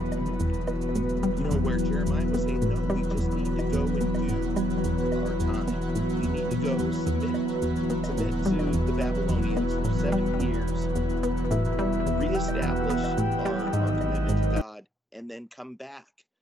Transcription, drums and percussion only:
0.12 cabasa, low woodblock
0.26 cabasa
0.40 cabasa
0.54 cabasa
0.67 cabasa, low woodblock
0.81 cabasa
0.95 cabasa
1.09 cabasa
1.23 cabasa
1.37 cabasa
1.51 cabasa
1.65 cabasa
1.79 cabasa
1.93 cabasa
2.06 cabasa
2.20 cabasa
2.34 cabasa
2.48 cabasa
2.62 cabasa
2.76 cabasa
2.90 cabasa, low woodblock
3.03 cabasa
3.17 cabasa
3.31 cabasa
3.45 cabasa
3.59 cabasa, low woodblock
3.73 cabasa
3.87 cabasa
4.01 cabasa
4.15 cabasa, low woodblock
4.29 cabasa
4.42 cabasa
4.56 cabasa, low woodblock
4.70 cabasa
4.84 cabasa
4.98 cabasa
5.12 cabasa, low woodblock
5.26 cabasa
5.40 cabasa
5.54 cabasa
5.68 cabasa
5.81 cabasa
5.95 cabasa
6.09 cabasa
6.23 cabasa
6.37 cabasa
6.51 cabasa
6.65 cabasa
6.79 cabasa
6.93 cabasa
7.07 cabasa
7.20 cabasa
7.34 cabasa, low woodblock
7.48 cabasa
7.62 cabasa
7.76 cabasa
7.90 cabasa
8.04 cabasa, low woodblock
8.18 cabasa
8.31 cabasa
8.45 cabasa
8.59 cabasa, low woodblock
8.73 cabasa
8.87 cabasa
9.01 cabasa, low woodblock
9.15 cabasa
9.29 cabasa
9.43 cabasa
9.57 cabasa, low woodblock
9.71 cabasa
9.84 cabasa
9.98 cabasa
10.12 cabasa
10.26 cabasa
10.40 cabasa
10.54 cabasa
10.68 cabasa
10.82 cabasa
10.96 cabasa
11.09 cabasa
11.23 cabasa
11.37 cabasa
11.51 cabasa
11.65 cabasa
11.79 cabasa, low woodblock
11.93 cabasa
12.07 cabasa
12.21 cabasa
12.34 cabasa
12.48 cabasa, low woodblock
12.62 cabasa
12.76 cabasa
12.90 cabasa
13.04 cabasa, low woodblock
13.18 cabasa
13.32 cabasa
13.46 cabasa, low woodblock
13.59 cabasa
13.73 cabasa
13.87 cabasa
14.01 cabasa, low woodblock
14.15 cabasa
14.29 cabasa
14.43 cabasa
14.56 cabasa

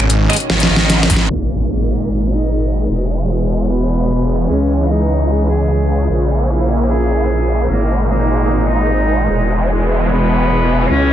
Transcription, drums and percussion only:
0.00 finger snap
0.10 closed hi-hat
0.30 finger snap, closed hi-hat
0.33 closed hi-hat
0.36 closed hi-hat
0.40 closed hi-hat
0.50 snare
0.60 snare, closed hi-hat
0.76 snare
0.90 snare, closed hi-hat
1.03 snare
1.10 kick, open hi-hat
1.16 snare

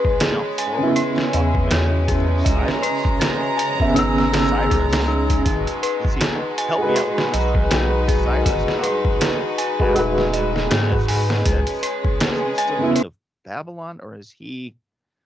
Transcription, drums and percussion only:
0.05 kick
0.20 snare, closed hi-hat
0.58 closed hi-hat
0.96 closed hi-hat
1.18 snare
1.33 closed hi-hat
1.55 kick
1.71 snare, closed hi-hat
2.08 kick, closed hi-hat
2.46 kick, closed hi-hat
2.68 snare
2.83 closed hi-hat
3.05 kick
3.21 snare, closed hi-hat
3.59 closed hi-hat
3.80 kick
3.96 closed hi-hat
4.18 snare
4.34 snare, closed hi-hat
4.71 kick, closed hi-hat
4.93 snare, closed hi-hat
5.30 kick, closed hi-hat
5.46 kick, closed hi-hat
5.67 closed hi-hat
5.83 closed hi-hat
6.05 kick
6.21 snare, closed hi-hat
6.58 closed hi-hat
6.96 closed hi-hat
7.18 snare
7.34 closed hi-hat
7.55 kick
7.71 snare, closed hi-hat
8.08 kick, closed hi-hat
8.46 kick, closed hi-hat
8.68 snare
8.84 closed hi-hat
9.05 kick
9.21 snare, closed hi-hat
9.58 closed hi-hat
9.80 kick
9.96 closed hi-hat
10.18 snare
10.34 closed hi-hat
10.56 snare
10.71 snare, closed hi-hat
10.92 kick
11.08 open hi-hat
11.30 snare
11.45 kick, closed hi-hat
11.67 closed hi-hat
11.83 closed hi-hat
12.05 kick
12.20 snare, closed hi-hat
12.58 closed hi-hat
12.96 closed hi-hat

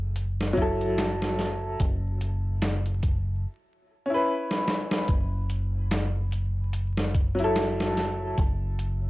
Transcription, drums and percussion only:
0.16 closed hi-hat
0.41 snare
0.57 kick, closed hi-hat
0.81 closed hi-hat
0.98 snare, closed hi-hat
1.22 snare
1.39 snare, closed hi-hat
1.80 kick, closed hi-hat
2.21 closed hi-hat
2.62 snare, closed hi-hat
2.86 closed hi-hat
3.03 kick, closed hi-hat
4.51 snare
4.68 snare
4.91 snare
5.08 kick, closed hi-hat
5.50 closed hi-hat
5.91 snare, closed hi-hat
6.32 closed hi-hat
6.73 closed hi-hat
6.97 snare
7.14 kick, closed hi-hat
7.39 closed hi-hat
7.56 snare, closed hi-hat
7.80 snare
7.97 snare, closed hi-hat
8.38 kick, closed hi-hat
8.79 closed hi-hat

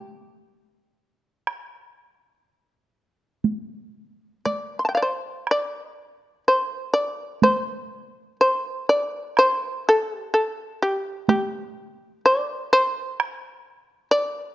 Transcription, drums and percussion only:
1.47 taiko rim
3.44 taiko high
4.46 taiko high
5.47 taiko rim
7.42 taiko high
9.37 taiko rim
11.28 taiko high
13.20 taiko rim

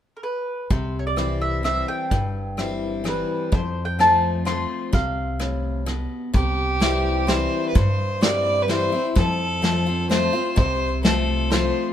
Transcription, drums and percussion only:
0.71 kick
1.17 cross-stick
1.64 cross-stick
2.11 kick
2.58 cross-stick
3.05 cross-stick
3.52 kick
3.99 cross-stick
4.46 cross-stick
4.93 kick
5.40 cross-stick
5.87 cross-stick
6.34 kick, closed hi-hat
6.81 snare, closed hi-hat
7.28 snare, closed hi-hat
7.75 kick, closed hi-hat
8.22 snare, closed hi-hat
8.69 snare, closed hi-hat
9.16 kick, closed hi-hat
9.64 snare, closed hi-hat
10.11 snare, closed hi-hat
10.57 kick, closed hi-hat
11.05 snare, closed hi-hat
11.52 snare, closed hi-hat

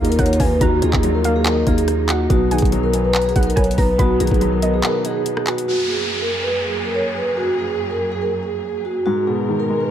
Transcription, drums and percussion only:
0.05 closed hi-hat
0.12 closed hi-hat
0.19 kick, cross-stick, closed hi-hat
0.26 closed hi-hat
0.33 closed hi-hat
0.40 kick, open hi-hat
0.61 kick, closed hi-hat
0.82 closed hi-hat
0.93 kick, clap
1.03 closed hi-hat
1.24 closed hi-hat
1.45 clap, closed hi-hat
1.67 kick, closed hi-hat
1.78 closed hi-hat
1.88 cross-stick, closed hi-hat
2.09 clap, closed hi-hat
2.30 kick, closed hi-hat
2.51 closed hi-hat
2.58 closed hi-hat
2.62 kick, closed hi-hat
2.72 closed hi-hat
2.93 closed hi-hat
3.15 clap, closed hi-hat
3.22 closed hi-hat
3.29 closed hi-hat
3.36 kick, closed hi-hat
3.43 closed hi-hat
3.50 closed hi-hat
3.57 kick, cross-stick, closed hi-hat
3.64 closed hi-hat
3.71 closed hi-hat
3.78 kick, open hi-hat
3.99 kick, closed hi-hat
4.20 closed hi-hat
4.27 closed hi-hat
4.31 kick, closed hi-hat
4.41 closed hi-hat
4.62 closed hi-hat
4.83 clap, closed hi-hat
5.05 closed hi-hat
5.26 closed hi-hat
5.37 cross-stick
5.47 clap, closed hi-hat
5.58 closed hi-hat

